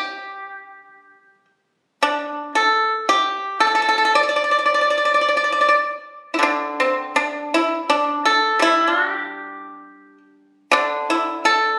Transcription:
0.00 0.95 D3 soft
0.00 1.45 G4 medium
2.03 2.52 D4 medium
2.55 3.05 A4 medium
3.09 3.59 G4 medium
3.60 3.66 A4 medium
3.67 3.74 A4 soft
3.75 3.81 A4 medium
3.82 3.87 A4 soft
3.89 3.97 A4 medium
3.98 4.04 A4 soft
4.05 4.13 A4 medium
4.15 4.22 D5 medium
4.23 4.28 D5 soft
4.29 4.35 D5 medium
4.36 4.43 D5 soft
4.44 4.50 D5 soft
4.51 4.57 D5 soft
4.59 4.64 D5 soft
4.66 4.73 D5 soft
4.74 4.80 D5 soft
4.81 4.89 D5 soft
4.90 4.96 D5 soft
4.98 5.04 D5 soft
5.05 5.13 D5 soft
5.14 5.20 D5 soft
5.21 5.27 D5 soft
5.29 5.36 D5 soft
5.37 5.43 D5 soft
5.44 5.51 D5 soft
5.52 5.59 D5 soft
5.61 5.67 D5 soft
5.68 5.75 D5 soft
6.34 6.38 E4 soft
6.39 9.67 D3 medium
6.43 6.76 D4 medium
6.80 7.13 C4 medium
7.16 7.50 D4 medium
7.54 7.87 E4 medium
7.90 8.23 D4 medium
8.25 8.59 A4 medium
8.59 11.78 G3 medium
8.59 8.86 E4 medium
8.86 10.72 D4 soft
8.86 8.99 F4 medium
8.99 9.11 F#4 medium
9.11 10.18 G4 medium
10.71 11.78 D3 medium
10.71 11.07 D4 medium
11.10 11.43 E4 medium
11.45 11.78 A4 medium

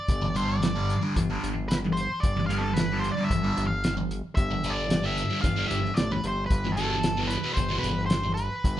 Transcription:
0.00 0.37 D5 loud
0.08 0.96 G1 medium
0.08 kick loud
0.08 closed hi-hat medium
0.21 muted distorted electric guitar stroke medium
0.21 snare soft
0.35 0.52 G2 medium
0.35 0.53 D3 medium
0.35 0.53 G3 medium
0.35 0.49 C5 medium
0.35 closed hi-hat medium
0.49 0.98 D5 medium
0.62 muted distorted electric guitar stroke soft
0.62 snare loud
0.62 closed hi-hat medium
0.75 0.93 G2 medium
0.75 0.93 D3 medium
0.75 0.93 G3 medium
0.90 closed hi-hat medium
1.01 1.15 G2 medium
1.01 1.15 D3 medium
1.01 1.15 G3 medium
1.16 1.38 G1 medium
1.16 muted distorted electric guitar stroke soft
1.16 kick medium
1.16 closed hi-hat loud
1.30 1.47 G2 medium
1.30 1.47 D3 medium
1.30 1.47 G3 loud
1.43 2.09 G1 medium
1.43 closed hi-hat medium
1.68 1.76 B4 medium
1.68 snare loud
1.68 closed hi-hat loud
1.84 muted distorted electric guitar stroke medium
1.93 2.22 C5 medium
1.97 closed hi-hat medium
2.20 2.46 D5 medium
2.20 kick loud
2.20 closed hi-hat medium
2.24 3.11 G1 loud
2.36 muted distorted electric guitar stroke soft
2.36 snare soft
2.47 2.67 G2 medium
2.47 2.67 D3 medium
2.47 2.62 F5 loud
2.47 closed hi-hat medium
2.51 2.67 G3 medium
2.58 2.73 A4 medium
2.73 3.02 B4 medium
2.73 closed hi-hat loud
2.78 muted distorted electric guitar stroke soft
2.78 snare loud
2.92 3.09 G2 medium
2.92 3.08 D3 medium
2.92 3.08 G3 medium
2.99 3.11 C5 medium
3.04 closed hi-hat medium
3.11 3.28 D5 medium
3.17 3.31 G2 medium
3.17 3.30 D3 medium
3.17 3.30 G3 medium
3.24 3.67 E5 loud
3.30 3.52 G1 loud
3.30 muted distorted electric guitar stroke medium
3.30 kick medium
3.30 closed hi-hat loud
3.43 3.61 G2 medium
3.43 3.61 D3 medium
3.43 3.61 G3 loud
3.57 4.22 G1 medium
3.57 closed hi-hat medium
3.67 3.93 F5 medium
3.84 snare loud
3.84 closed hi-hat loud
3.97 muted distorted electric guitar stroke soft
4.11 closed hi-hat medium
4.35 5.24 G1 loud
4.35 4.73 E5 loud
4.35 kick loud
4.35 closed hi-hat medium
4.51 muted distorted electric guitar stroke soft
4.64 4.81 G2 medium
4.64 4.81 D3 medium
4.64 4.82 G3 loud
4.64 closed hi-hat medium
4.70 5.08 D5 medium
4.90 muted distorted electric guitar stroke soft
4.90 snare loud
4.90 closed hi-hat medium
5.04 5.22 G2 medium
5.04 5.21 D3 medium
5.04 5.21 G3 medium
5.04 5.39 E5 medium
5.17 closed hi-hat medium
5.31 5.42 G2 medium
5.31 5.43 D3 medium
5.31 5.42 G3 medium
5.41 5.66 G1 medium
5.41 5.67 F5 loud
5.41 muted distorted electric guitar stroke medium
5.41 kick medium
5.41 closed hi-hat medium
5.56 5.74 G2 medium
5.56 5.74 D3 medium
5.56 5.74 G3 medium
5.68 5.92 G1 medium
5.68 5.96 E5 medium
5.68 closed hi-hat medium
5.85 snare soft
5.94 6.21 A1 medium
5.94 6.12 D5 medium
5.94 snare loud
5.94 closed hi-hat loud
6.12 6.27 B4 medium
6.12 muted distorted electric guitar stroke soft
6.24 6.48 G1 medium
6.24 6.46 C5 medium
6.24 closed hi-hat medium
6.46 6.76 B4 medium
6.50 7.38 G1 loud
6.50 kick loud
6.50 closed hi-hat loud
6.65 muted distorted electric guitar stroke soft
6.65 snare soft
6.72 7.29 A4 medium
6.77 6.94 E2 medium
6.77 6.95 B2 medium
6.77 6.95 E3 medium
6.77 closed hi-hat medium
7.03 muted distorted electric guitar stroke soft
7.03 snare loud
7.03 closed hi-hat loud
7.17 7.35 E2 medium
7.17 7.35 B2 medium
7.17 7.34 E3 medium
7.27 7.53 B4 medium
7.27 closed hi-hat medium
7.44 7.56 E2 medium
7.44 7.56 B2 medium
7.44 7.56 E3 medium
7.54 7.79 G1 medium
7.54 7.79 C5 medium
7.54 muted distorted electric guitar stroke soft
7.54 kick medium
7.54 closed hi-hat medium
7.69 7.88 E2 medium
7.69 7.88 B2 loud
7.69 7.87 E3 medium
7.79 8.06 B4 medium
7.84 8.50 G1 loud
7.84 closed hi-hat medium
8.06 8.33 C5 medium
8.06 closed hi-hat loud
8.11 snare loud
8.23 muted distorted electric guitar stroke soft
8.34 8.79 B4 medium
8.34 closed hi-hat medium
8.64 8.79 G1 loud
8.64 kick loud
8.64 closed hi-hat medium

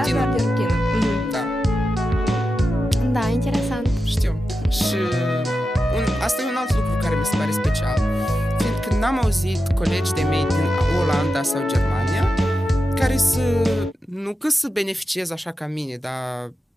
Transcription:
0.00 1.63 A3 medium
0.00 0.35 F#4 medium
0.00 0.37 G#4 medium
0.00 0.69 B4 medium
0.06 0.32 A1 medium
0.06 1.00 C#4 medium
0.06 closed hi-hat medium
0.38 0.63 A2 loud
0.38 1.67 G#4 medium
0.38 1.29 B4 loud
0.38 closed hi-hat loud
0.69 1.20 A1 medium
0.69 2.28 B4 medium
0.69 kick medium
0.69 closed hi-hat medium
1.01 2.59 C#4 medium
1.01 snare loud
1.01 closed hi-hat medium
1.33 1.66 A4 medium
1.33 closed hi-hat medium
1.64 2.15 A1 loud
1.64 3.85 A3 medium
1.64 1.96 G#4 loud
1.64 kick loud
1.64 closed hi-hat medium
1.96 2.87 F#4 medium
1.96 2.91 G#4 medium
1.96 closed hi-hat medium
2.12 kick medium
2.27 2.53 A2 loud
2.27 3.22 B4 medium
2.27 snare loud
2.27 closed hi-hat medium
2.59 2.85 A1 medium
2.59 3.53 C#4 medium
2.59 kick medium
2.59 closed hi-hat medium
2.92 3.17 A2 medium
2.92 4.49 G#4 medium
2.92 kick loud
2.92 closed hi-hat loud
3.22 3.73 A1 medium
3.22 4.81 B4 medium
3.22 closed hi-hat medium
3.54 3.92 C#4 medium
3.54 snare loud
3.54 closed hi-hat medium
3.86 4.62 G#1 medium
3.86 4.16 G#3 medium
3.86 kick medium
3.86 snare soft
3.86 open hi-hat soft
4.17 6.69 G#3 medium
4.17 kick loud
4.17 closed hi-hat medium
4.49 5.43 F#4 medium
4.49 closed hi-hat medium
4.65 kick loud
4.80 5.06 G#2 loud
4.80 5.75 B4 medium
4.80 5.41 D#5 loud
4.80 snare loud
4.80 closed hi-hat medium
5.12 5.63 B2 medium
5.12 6.06 D#4 medium
5.12 closed hi-hat medium
5.44 6.39 F#4 medium
5.44 5.79 B4 loud
5.44 closed hi-hat loud
5.75 6.26 B1 medium
5.75 7.32 B4 medium
5.75 6.40 D#5 loud
5.75 kick medium
5.75 closed hi-hat medium
6.07 7.64 D#4 medium
6.07 snare loud
6.07 closed hi-hat medium
6.39 7.02 F#4 medium
6.39 6.73 D#5 medium
6.39 closed hi-hat medium
6.70 7.21 G#1 loud
6.70 9.22 G#3 medium
6.70 7.03 C#5 loud
6.70 kick loud
6.70 closed hi-hat medium
7.02 7.96 F#4 medium
7.02 7.68 B4 loud
7.02 closed hi-hat medium
7.32 7.58 G#2 loud
7.32 8.27 B4 medium
7.32 snare loud
7.32 closed hi-hat medium
7.64 7.90 G#1 medium
7.64 8.59 D#4 medium
7.64 8.00 D#5 medium
7.64 kick medium
7.64 closed hi-hat medium
7.97 8.22 G#2 medium
7.97 8.91 F#4 medium
7.97 8.63 C#5 loud
7.97 kick loud
7.97 closed hi-hat loud
8.28 8.79 G#1 medium
8.28 9.29 B4 medium
8.28 closed hi-hat medium
8.60 9.29 D#4 medium
8.60 9.08 B4 medium
8.60 snare loud
8.60 closed hi-hat medium
8.91 9.54 F#4 medium
8.91 kick medium
8.91 closed hi-hat medium
9.23 9.73 F#1 medium
9.23 11.75 F#3 medium
9.23 kick loud
9.23 closed hi-hat medium
9.55 10.48 E4 medium
9.55 closed hi-hat medium
9.71 kick medium
9.85 10.11 F#2 medium
9.85 10.52 F#4 loud
9.85 10.80 A4 medium
9.85 snare loud
9.85 closed hi-hat medium
10.17 10.43 F#1 loud
10.17 11.12 C#4 medium
10.17 closed hi-hat medium
10.49 10.74 F#2 medium
10.49 11.43 E4 medium
10.49 11.44 B4 loud
10.49 closed hi-hat loud
10.81 11.31 F#1 medium
10.81 12.38 A4 medium
10.81 kick medium
10.81 closed hi-hat medium
11.13 12.70 C#4 medium
11.13 snare loud
11.13 closed hi-hat loud
11.44 12.06 E4 medium
11.44 13.62 A4 loud
11.44 closed hi-hat medium
11.75 12.26 F#1 loud
11.75 13.92 F#3 medium
11.75 kick loud
11.75 closed hi-hat medium
12.07 13.00 E4 medium
12.07 closed hi-hat medium
12.23 kick loud
12.37 12.64 F#2 loud
12.37 13.33 A4 medium
12.37 snare loud
12.37 closed hi-hat medium
12.69 12.95 F#1 medium
12.69 13.65 C#4 medium
12.69 kick loud
12.69 closed hi-hat medium
13.01 13.27 F#2 medium
13.01 13.92 E4 medium
13.01 kick loud
13.01 closed hi-hat loud
13.33 13.83 F#1 medium
13.33 13.92 A4 medium
13.33 closed hi-hat medium
13.65 13.92 C#4 medium
13.65 snare loud
13.65 closed hi-hat medium

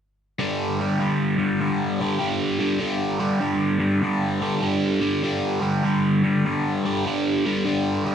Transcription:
0.39 0.80 G2 medium
0.39 0.79 D3 medium
0.39 0.81 G3 medium
0.80 0.99 G2 medium
0.80 0.99 D3 medium
0.80 1.00 G3 medium
0.99 1.37 G2 medium
0.99 1.37 D3 medium
0.99 1.38 G3 medium
1.37 1.59 G2 medium
1.37 1.59 D3 medium
1.37 1.60 G3 medium
1.60 1.99 G2 medium
1.60 1.99 D3 medium
1.60 2.01 G3 medium
2.00 2.19 G2 medium
2.00 2.19 D3 medium
2.00 2.20 G3 medium
2.19 2.59 G2 medium
2.19 2.58 D3 medium
2.19 2.60 G3 medium
2.59 2.80 G2 medium
2.59 2.79 D3 medium
2.59 2.81 G3 medium
2.80 3.19 G2 medium
2.80 3.19 D3 medium
2.80 3.20 G3 medium
3.19 3.40 G2 medium
3.19 3.39 D3 medium
3.19 3.41 G3 medium
3.40 3.78 G2 medium
3.40 3.78 D3 medium
3.40 3.80 G3 medium
3.79 4.02 G2 medium
3.79 4.01 D3 medium
3.79 4.03 G3 medium
4.02 4.41 G2 medium
4.02 4.40 D3 medium
4.02 4.42 G3 medium
4.41 4.61 G2 medium
4.41 4.61 D3 medium
4.41 4.62 G3 medium
4.61 5.00 G2 medium
4.61 5.00 D3 medium
4.61 5.01 G3 medium
5.00 5.22 G2 medium
5.00 5.23 D3 medium
5.00 5.23 G3 medium
5.23 5.59 G2 medium
5.23 5.60 D3 medium
5.23 5.61 G3 medium
5.60 5.82 G2 medium
5.60 5.83 D3 medium
5.60 5.83 G3 medium
5.83 6.22 G2 medium
5.83 6.23 D3 medium
5.83 6.23 G3 medium
6.24 6.44 G2 medium
6.24 6.45 D3 medium
6.24 6.45 G3 medium
6.46 6.84 G2 medium
6.46 6.84 D3 medium
6.46 6.85 G3 medium
6.85 7.04 G2 medium
6.85 7.05 D3 medium
6.85 7.06 G3 medium
7.06 7.45 G2 medium
7.06 7.45 D3 medium
7.06 7.45 G3 medium
7.46 7.64 G2 medium
7.46 7.66 D3 medium
7.46 7.66 G3 medium
7.65 8.04 G2 medium
7.65 8.04 D3 medium
7.65 8.05 G3 medium
8.05 8.15 G2 medium
8.05 8.15 D3 medium
8.05 8.15 G3 medium

